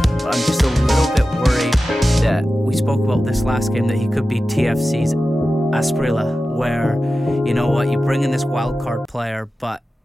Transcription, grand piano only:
X:1
M:4/4
L:1/16
Q:"Swing 16ths" 1/4=106
K:Ab
V:1 name="Grand piano"
[CDEA]3 [CDEA]3 [DEcg]6- [DEcg] [DEAc]3 | [A,,B,CEG]3 [A,,B,CEG]3 [A,,B,CEF]8- [A,,B,CEF]2 | [E,B,DFA]3 [E,B,DFA]3 [E,B,DFG]8- [E,B,DFG]2 | [D,CEFA]3 [D,CEFA]3 [D,CEFA]8- [D,CEFA]2 |]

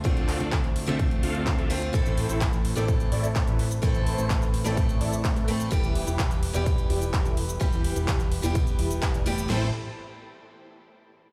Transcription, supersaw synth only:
X:1
M:4/4
L:1/16
Q:1/4=127
K:Am
V:1 name="Supersaw synth"
[CDFAd]3 [CDFAd]2 z2 [CDFAe] z2 [CDFAf]3 [CDFAe] z2 | [EAc]3 [EAc]2 z2 [EAd] z2 [EAd] z2 [EAB] z2 | [EAc]3 [EAc]2 z2 [EAd] z2 [EAd] z2 [EAB] z2 | [EGB]3 [EGB]2 z2 [EGd] z2 [EGd] z2 [EGA] z2 |
[EGB]3 [EGB]2 z2 [EGd] z2 [EGe]3 [EGd] z2 | [EAc]2 z12 z2 |]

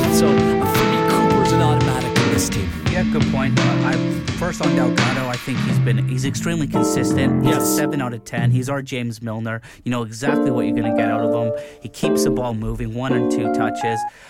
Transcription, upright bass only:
X:1
M:4/4
L:1/16
Q:"Swing 16ths" 1/4=85
K:Dm
V:1 name="Upright bass" clef=bass
A,,,3 G,,,4 F,,, E,,,2 z2 G,,, z E,, _E,, | D,,3 C,,4 E,, D,,2 z4 z ^C,, | C,,3 A,,,4 G,,, F,,,2 z4 z =B,,, | z16 |
z16 |]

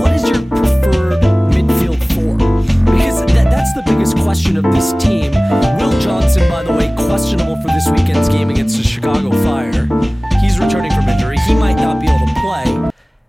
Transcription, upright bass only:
X:1
M:4/4
L:1/8
Q:"Swing" 1/4=205
K:Cmix
V:1 name="Upright bass" clef=bass
E,, z =B,,,2 C,,2 E,,2 | G,,2 D,,2 =B,,,2 A,,,2 | G,,,2 F,,,2 A,,,2 =B,,,2 | C,, z D,,2 E,,2 G,,2 |
F,,2 A,, z G,,2 =B,, z | G,,2 C,,2 B,,,2 A,,,2 | C,,2 D,,2 E,,2 F,,2 | G,,2 A,,2 B,,2 G,,2 |
E,,2 D,,2 B,,,2 G,,,2 | F,,,2 G,,,2 A,,,2 B,,,2 | C,,2 D,,2 E,,2 (3F,, E,, C,, |]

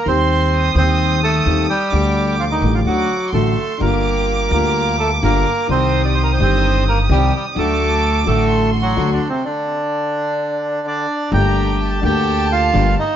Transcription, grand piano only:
X:1
M:4/4
L:1/8
Q:1/4=128
K:Gm
V:1 name="Grand piano" clef=bass
[E,,E,G,CG]3 [E,,E,G,CG]3 [E,,E,G,CG] z | [D,,D,G,A,G]3 [A,,,A,,D,G,A,G] [D,,D,^F,A,^F] z [A,,,A,,D,F,A,F] z | [G,,,G,,D,G,B,F]3 [D,,D,G,B,F]3 [G,,,G,,D,G,B,F] z | [C,,C,E,G,CG]3 [G,,,G,,E,G,CG]3 [C,,C,E,G,CG] z |
[D,,D,^F,A,^F]3 [A,,,A,,D,F,A,F]3 [D,,D,F,A,F] z | z8 | [G,,,G,,D,A,B,G]3 [D,,D,A,B,G]3 [G,,,G,,D,A,B,G] z |]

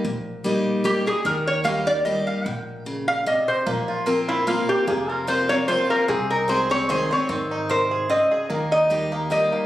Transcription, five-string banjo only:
X:1
M:3/4
L:1/8
Q:"Swing" 1/4=149
K:Ebmix
V:1 name="Five-string banjo"
z6 | z6 | z6 | B, F B F B, F |
B, F F B, F B, | C E A C A C | C E B A C A | B, E G B, G B, |]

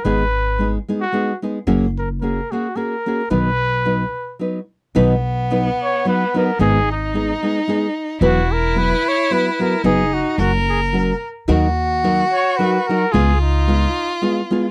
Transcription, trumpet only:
X:1
M:3/4
L:1/16
Q:"Swing" 1/4=110
K:B
V:1 name="Trumpet"
B4- B z2 F3 z2 | z2 A2 A2 F2 A4 | B8 z4 | z6 c2 B2 A2 |
G2 D6 z4 | F2 A2 B2 c2 B2 A2 | G2 F2 F2 G2 A3 z | z6 c2 B2 A2 |
G2 D6 z4 |]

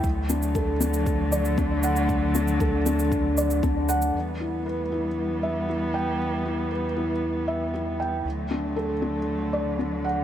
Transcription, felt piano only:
X:1
M:4/4
L:1/8
Q:1/4=117
K:Em
V:1 name="Felt piano"
z D A D z d D f | z D A D z d D f | z E B E z e E g | z E B E z e E g |
z D A D z d D f |]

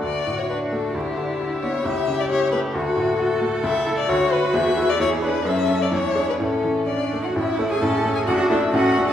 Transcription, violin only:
X:1
M:2/4
L:1/16
Q:1/4=132
K:D
V:1 name="Violin"
d3 c B2 A2 | G6 c2 | e3 d c2 B2 | A6 z2 |
[K:A] e3 d c2 B2 | e3 d c2 B2 | e3 d c3 B | A4 d3 f |
e3 g a3 g | f2 e2 f3 a |]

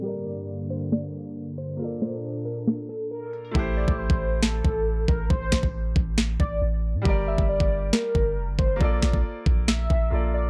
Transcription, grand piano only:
X:1
M:4/4
L:1/8
Q:1/4=137
K:Aphr
V:1 name="Grand piano"
[G,GBd]8 | [B,FAd]8 | [A,EGc]8- | [A,EGc]8 |
[G,GBd]8 | [B,FAd]6 [B,FAd]2 |]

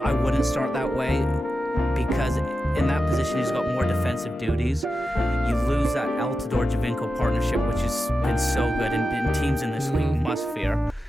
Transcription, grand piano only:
X:1
M:4/4
L:1/16
Q:"Swing 16ths" 1/4=88
K:Bb
V:1 name="Grand piano"
[A,CDF]3 [A,CDG]3 [B,CDF]4 [B,CDF]2 [_A,C_D=DF]4 | [D,G,B,F]3 [D,G,B,G]3 [D,G,B,F]6- [D,G,B,F] z [A,CDF]2- | [A,CDF]2 z [A,CDG]3 [A,CDF]4 [A,CDF]2 [_A,B,=B,DF]4 | [B,DEF]3 [B,DEG]3 [B,DEG]6- [B,DEG] z3 |]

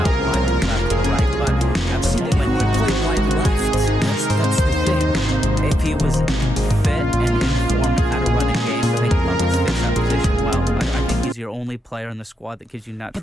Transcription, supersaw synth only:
X:1
M:4/4
L:1/8
Q:1/4=106
K:Bbm
V:1 name="Supersaw synth"
B3 A3 z2 | G4 A2 B c- | c6 z2 | F4 A4 |
B3 A3 z2 |]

